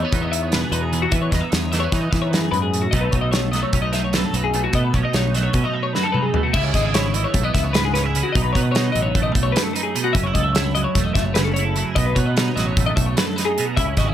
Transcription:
Already playing: E2 E3 D#4 G#4
0.02 B3 C#5
0.12 E2 D#4, kick, closed hi-hat
0.22 D#5
0.32 E5, closed hi-hat
0.42 C#5
0.52 B2 B4, snare, closed hi-hat
0.61 G#4
0.72 E2 D#4 B4, closed hi-hat
0.82 G#4
0.93 E2 B3, closed hi-hat
1.02 F#4
1.12 E2 E3 B3 E5, kick, closed hi-hat
1.22 C#5
1.31 E2 D#4 D#5, kick, snare, closed hi-hat
1.41 E5
1.51 E2 C#5, snare, closed hi-hat
1.72 E3 A3 D#5, snare, closed hi-hat
1.80 B3 C#5
1.92 E3 D#4, kick, snare, closed hi-hat
2.01 D#5
2.11 E3 E5, kick, snare, closed hi-hat
2.22 C#5
2.31 F#2 B4, snare, closed hi-hat
2.41 G#4
2.52 F#2 G#2 B4, closed hi-hat
2.62 G#4
2.74 A2, closed hi-hat
2.82 F#4
2.91 B1 B2 F#3 A3 D#5, kick, closed hi-hat
2.95 D#4 A4
3.01 B4
3.11 B1 D#4 C#5, kick, closed hi-hat
3.21 D#5
3.32 C#5, snare, closed hi-hat
3.52 F#3 A3 D#5, snare, closed hi-hat
3.63 C#5
3.73 B1 C#4, kick, closed hi-hat
3.82 D#4 D#5
3.93 E5, snare, closed hi-hat
4.04 C#5
4.13 F#2 A4 B4, snare, closed hi-hat
4.25 A4
4.34 B1 D#4 B4, closed hi-hat
4.44 G#4
4.54 B2 A3, closed hi-hat
4.64 F#4
4.73 B2 A3 D#5, kick, closed hi-hat
4.84 B4
4.94 B1 C#4 C#5, kick, closed hi-hat
5.03 D#4 D#5
5.13 B1 C#5, snare, closed hi-hat
5.34 F#3 A3 D#5, snare, closed hi-hat
5.43 C#5
5.53 B2 C#4, kick, closed hi-hat
5.64 D#4 D#5
5.74 E5
5.83 C#5
5.93 F#2 F#4 B4, snare
6.03 A4
6.12 B4, mid tom
6.17 D#4
6.22 G#4
6.34 B2 A3, floor tom
6.43 F#4
6.53 C#2 C#3 E4 E5, kick, crash
6.64 C#5
6.74 G#1 G#4 D#5, kick, snare, closed hi-hat
6.85 E5
6.94 E4 C#5, snare, closed hi-hat
7.14 E3 D#5, closed hi-hat
7.24 C#5
7.34 B1 A3, kick, closed hi-hat
7.43 B3 D#5
7.54 C#2 E5, kick, snare, closed hi-hat
7.64 C#5
7.73 G#2 B4, snare, closed hi-hat
7.85 G#4
7.94 C#4 B4, snare, closed hi-hat
8.04 E4 G#4
8.15 C#3 E4, closed hi-hat
8.23 F#4
8.32 B1 B2 D#4 D#5, kick, closed hi-hat
8.42 B4
8.53 B2 B4 C#5, kick, closed hi-hat
8.62 D#5
8.72 C#5, closed hi-hat
8.76 D#4, snare
8.92 A1 F#3 D#5, closed hi-hat
9.02 C#5
9.15 A1 A3, kick, closed hi-hat
9.23 D#5
9.32 B1 E5, kick, closed hi-hat
9.43 C#5
9.52 F#2 B4, closed hi-hat
9.57 snare
9.63 A4
9.73 D#4 B4, closed hi-hat
9.83 G#4
9.95 B2 D#4, closed hi-hat
10.04 F#4
10.13 F#1 F#2 C#4 E5, kick, closed hi-hat
10.24 E4 C#5
10.34 C#2 A4 D#5, kick, closed hi-hat
10.43 E5
10.53 E4 C#5, snare, closed hi-hat
10.75 F#3 D#5, closed hi-hat
10.84 C#5
10.95 E1 A3, kick, snare, closed hi-hat
11.04 D#5
11.14 F#1 E5, kick, snare, closed hi-hat
11.24 C#5
11.34 C#3 B4, snare, closed hi-hat
11.44 A4
11.54 C#5, closed hi-hat
11.58 E4
11.65 A4
11.76 F#2 E4, closed hi-hat
11.86 G#4
11.95 B1 B2 D#4 D#5, kick, closed hi-hat
12.06 B4
12.15 B2 B4 C#5, kick, closed hi-hat
12.26 D#5
12.36 D#4 C#5, snare, closed hi-hat
12.56 A1 F#3 D#5, snare, closed hi-hat
12.66 C#5
12.77 A1 A3, kick, closed hi-hat
12.86 D#5
12.96 B1 E5, kick, closed hi-hat
13.06 C#5
13.17 F#2 B4, snare, closed hi-hat
13.26 A4
13.36 D#4 B4, snare, closed hi-hat
13.45 G#4
13.58 B2 D#4, closed hi-hat
13.66 F#4
13.77 C#2 C#3 E4 E5, kick, closed hi-hat
13.87 C#5
13.97 G#1 F#4 D#5, kick, snare, closed hi-hat
14.08 G#4 E5

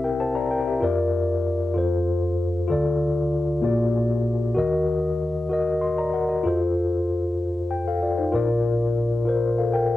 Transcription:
Already playing: C2 C3 C4 E4 G4 A#4 E5
0.04 A#4 G5
0.20 C5 A5
0.35 D5 A#5
0.51 A#4 G5
0.67 G4 E5
0.80 F2 F4 A#4 D5
1.74 F2 F4 A4 C5
2.68 D2 D3 F4 A4
2.72 D5
3.62 A#1 A#2 A#3 F4 F#4 G#4 D5
4.55 D#2 D#3 F#4 A#4 D#5
5.49 F#4 A#4 D#5
5.81 D#5 C6
5.98 D5 A#5
6.13 A#4 F#5
6.29 F#4 D#5
6.43 F2 F4 A4 C5
7.71 G5
7.88 A4 F5
8.03 F4 D5
8.18 D#4 C5
8.32 A#1 A#2 F4 A#4 D5
9.25 F4 A#4 C5
9.59 A4 F5
9.74 A#4 G5

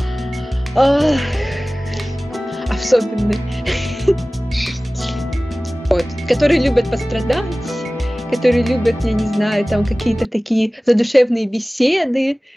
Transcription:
Already playing: B3 F#4
0.00 B1 A3 B3 E4 F#4 A4 E5, cabasa
0.18 closed hi-hat, high conga, cabasa
0.33 cabasa, claves
0.51 B1, kick, closed hi-hat, cabasa
0.66 finger snap, closed hi-hat, high conga, cabasa
0.85 closed hi-hat, cabasa
0.96 F#1 B3 F#4, low conga
1.00 A4 B4 E5, cabasa
1.18 closed hi-hat, high conga, cabasa, claves
1.33 A4, kick, closed hi-hat, cabasa
1.51 closed hi-hat, low conga, cabasa
1.67 cabasa
1.85 high conga, cabasa
2.00 G4, finger snap, closed hi-hat, cabasa, claves
2.19 closed hi-hat, cabasa
2.31 B3 F#4 G4 A4 E5, high conga, cabasa
2.52 low conga, cabasa
2.62 B3 F#4, kick
2.66 F#4 A4 E5, closed hi-hat, cabasa
2.85 closed hi-hat, high conga, cabasa, claves
3.00 E4, cabasa
3.18 B1, closed hi-hat, cabasa
3.33 finger snap, closed hi-hat, high conga, cabasa
3.52 closed hi-hat, cabasa
3.62 F#1 B3 F#4, kick, low conga, claves
3.67 A4 E5, cabasa
3.85 closed hi-hat, high conga, cabasa
3.99 B1, closed hi-hat, cabasa
4.18 closed hi-hat, low conga, cabasa
4.33 B1, cabasa
4.51 kick, closed hi-hat, high conga, cabasa, claves
4.66 finger snap, closed hi-hat, cabasa
4.85 closed hi-hat, cabasa
4.98 B3 F#4 A4 E5, high conga, cabasa
5.18 low conga, cabasa
5.29 E2 E3 B3 D4, kick, closed hi-hat, claves
5.33 E3 D4 E4 G4 E5, cabasa
5.51 closed hi-hat, high conga, cabasa
5.67 cabasa
5.85 E2, kick, closed hi-hat, cabasa
5.99 finger snap, closed hi-hat, high conga, cabasa
6.18 closed hi-hat, cabasa, claves
6.29 B1 E3 D4, low conga, cabasa
6.34 G4 E5
6.51 closed hi-hat, high conga, cabasa
6.66 G4, kick, closed hi-hat, cabasa
6.85 closed hi-hat, low conga, cabasa
6.99 A4, cabasa, claves
7.18 high conga, cabasa
7.33 finger snap, closed hi-hat, cabasa
7.52 closed hi-hat, cabasa
7.64 E3 D4 G4 B4 E5, high conga, cabasa
7.85 low conga, cabasa, claves
7.96 E3 D4, kick
8.00 G4 E5, closed hi-hat, cabasa
8.18 closed hi-hat, high conga, cabasa
8.34 cabasa
8.51 E2, closed hi-hat, cabasa
8.66 finger snap, closed hi-hat, high conga, cabasa, claves
8.85 closed hi-hat, cabasa
8.96 B1 E3 D4, kick, low conga
9.01 G4 E5, cabasa
9.19 closed hi-hat, high conga, cabasa
9.33 closed hi-hat, cabasa
9.52 closed hi-hat, low conga, cabasa, claves
9.66 E1, cabasa
9.85 kick, closed hi-hat, high conga, cabasa
10.00 A4, finger snap, closed hi-hat, cabasa
10.17 E3 D4 G4 E5, closed hi-hat, cabasa

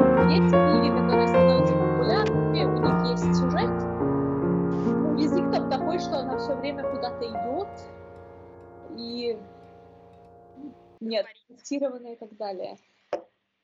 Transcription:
Already playing: D#2 F#3 A#3 C5 C#5
0.00 C4
0.17 F2 A#4
0.35 F3
0.53 F4 C#5
0.72 A#3
0.92 F3
1.12 F4 A#4
1.34 F2 C5
1.57 D#3
1.80 F#4
2.06 A3
2.33 D#3
2.59 F#4
2.83 A#1 A#4
3.22 F2
3.61 A#2
4.00 C#3
4.42 F3
4.85 A#3
5.31 C#4
5.81 F4
6.32 A#4
6.83 C#5
7.35 F5

